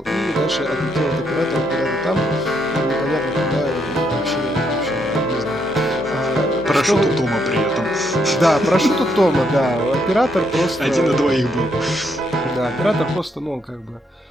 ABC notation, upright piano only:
X:1
M:4/4
L:1/8
Q:1/4=200
K:Ador
V:1 name="Upright piano"
z2 [EAc] z3 [EAc] z | z2 [EGc] z3 [EGc] z | z2 [EGc] z3 [EGc] z | z2 [E^GB] z3 [EGB] z |
z2 [EAc] z3 [EAc] z | z2 [EGc] z3 [EGA] z | z2 [EGc] z3 [EGc] z | z2 [E^GB] z3 [EGB] z |
[K:Am] z [EAc] [EAB] z2 [EAc] [EAc] z | z [EAc] [EAc] z2 [EAB] [EAc] z | z [E^GB] [EGB] z2 [EGB] [EGB] z |]